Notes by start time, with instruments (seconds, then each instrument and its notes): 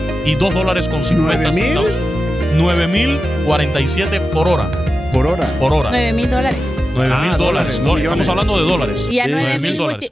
Already playing: fingered electric bass G#1, string machine C3 D#3 G#3 D#4, fm electric piano G#3 C4 D#4 F4 G#4 C5, lead electric guitar C5
0.09 fm electric piano G#3 C4 D#4 C5, clean electric guitar G#4 C5 D#5
0.23 fingered electric bass A1, muted clean electric guitar stroke
0.36 muted clean electric guitar stroke
0.50 fingered electric bass A#1, string machine D#3 F3 A#3 F4, fm electric piano F3 A#3 D#4 A#4, clean electric guitar F4 A#4 D#5, lead electric guitar D#5
0.64 muted clean electric guitar stroke
0.77 fingered electric bass A#1, fm electric piano F3 A#3 D#4 A#4, lead electric guitar D#5, muted clean electric guitar stroke
0.91 clean electric guitar F4 A#4 D#5
1.04 fingered electric bass A#1, clean electric guitar F4 A#4 D#5
1.18 fm electric piano F3 A#3 D#4 G#4, muted clean electric guitar stroke
1.32 fingered electric bass A#1, lead electric guitar F5, muted clean electric guitar stroke
1.45 clean electric guitar F4 A#4 D#5
1.60 fingered electric bass A#1, fm electric piano F3 A#3 D#4 A#4, lead electric guitar D#5
1.73 muted clean electric guitar stroke
1.86 fingered electric bass A#1, clean electric guitar F4 A#4 D#5, lead electric guitar C5
2.00 fm electric piano F3 A#3 D#4 A#4, muted clean electric guitar stroke
2.15 fingered electric bass A#1
2.27 fm electric piano F3 A#3 D#4 A#4, muted clean electric guitar stroke
2.41 fingered electric bass D#2, fm electric piano G3 D#4 F4 A#4, string machine G3 A#3, clean electric guitar F4 G4 D#5, lead electric guitar D5
2.55 muted clean electric guitar stroke
2.68 clean electric guitar F4 G4 D#5, lead electric guitar D5
2.82 muted clean electric guitar stroke
2.95 fingered electric bass D#2, fm electric piano G3 D#4 F4 A#4, muted clean electric guitar stroke
3.09 clean electric guitar F4 G4 D#5
3.23 fingered electric bass D#2, clean electric guitar F4 G4 D#5, lead electric guitar C5
3.37 fm electric piano G3 D#4 F4 A#4, muted clean electric guitar stroke
3.50 fingered electric bass D#2, muted clean electric guitar stroke
3.64 clean electric guitar F4 G4 D#5
3.78 fingered electric bass D#2, fm electric piano G3 D#4 F4 G4, lead electric guitar A#4
3.91 muted clean electric guitar stroke
4.05 fingered electric bass D#2, clean electric guitar F4 G4 D#5, lead electric guitar D#5
4.18 fm electric piano G3 D#4 F4 A#4, muted clean electric guitar stroke
4.32 fingered electric bass D#2, muted clean electric guitar stroke, high tom
4.46 fm electric piano G3 D#4 F4 C5, clean electric guitar F4 G4 D#5
4.59 fingered electric bass C2, muted clean electric guitar stroke, mid tom
4.73 muted clean electric guitar stroke, floor tom
4.86 fingered electric bass C#2, string machine C#3 F3 G#3 D#4, fm electric piano G#3 D#4 F4 C#5, clean electric guitar F4 G#4 D#5, lead electric guitar F5, kick, closed hi-hat
5.00 muted clean electric guitar stroke
5.14 fingered electric bass C#2, fm electric piano G#3 D#4 F4 A#4, lead electric guitar F5, muted clean electric guitar stroke, kick, closed hi-hat
5.27 clean electric guitar F4 G#4 D#5
5.41 fingered electric bass C#2, clean electric guitar F4 G#4 D#5, lead electric guitar D#5, snare, closed hi-hat
5.55 fm electric piano G#3 D#4 F4 G#4, muted clean electric guitar stroke
5.69 fingered electric bass C#2, muted clean electric guitar stroke, kick, closed hi-hat
5.82 clean electric guitar F4 G#4 D#5
5.96 fingered electric bass C#2, fm electric piano G#3 D#4 F4 D#5, lead electric guitar C#5, closed hi-hat
6.10 muted clean electric guitar stroke
6.23 fingered electric bass C#2, clean electric guitar F4 G#4 D#5, kick, closed hi-hat
6.36 fm electric piano G#3 D#4 F4 C#5, muted clean electric guitar stroke
6.50 fingered electric bass C#2, lead electric guitar C5, snare, closed hi-hat
6.64 fm electric piano G#3 D#4 F4 G4, muted clean electric guitar stroke
6.77 fingered electric bass G#1, string machine C3 D#3, fm electric piano G#3 C4 D#4 C5, clean electric guitar G#4 C5 D#5, kick, closed hi-hat
6.91 muted clean electric guitar stroke
6.99 lead electric guitar F5
7.05 clean electric guitar G#4 C5 D#5, lead electric guitar D#5, closed hi-hat
7.18 muted clean electric guitar stroke
7.32 fingered electric bass G#1, fm electric piano G#3 C4 D#4 C5, muted clean electric guitar stroke, kick, closed hi-hat
7.45 clean electric guitar G#4 C5 D#5
7.59 fingered electric bass G#1, clean electric guitar G#4 C5 D#5, snare, closed hi-hat
7.73 fm electric piano G#3 C4 D#4 A#4, muted clean electric guitar stroke
7.86 fingered electric bass G#1, muted clean electric guitar stroke, kick, closed hi-hat
8.00 clean electric guitar G#4 C5 D#5
8.14 fingered electric bass G#1, fm electric piano G#3 C4 D#4 G4, muted clean electric guitar stroke, closed hi-hat
8.27 clean electric guitar G#4 C5 D#5
8.41 fingered electric bass G#1, clean electric guitar G#4 C5 D#5, lead electric guitar G#4, kick, closed hi-hat
8.55 fm electric piano G#3 C4 D#4 C5, muted clean electric guitar stroke
8.68 fingered electric bass G#1, muted clean electric guitar stroke, snare, closed hi-hat
8.82 fm electric piano G#3 C4 D#4 D5, clean electric guitar G#4 C5 D#5
8.96 fingered electric bass A1, muted clean electric guitar stroke, closed hi-hat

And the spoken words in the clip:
y 2 dólares con 50 ¿Nueve mil? centavos. 9 mil 47 por hora. Por hora. Por hora. 9 mil dólares. 9 mil Ah, dólares. dólares, no. Estamos hablando de dólares. Y a Sí, 9 nueve mil dólares.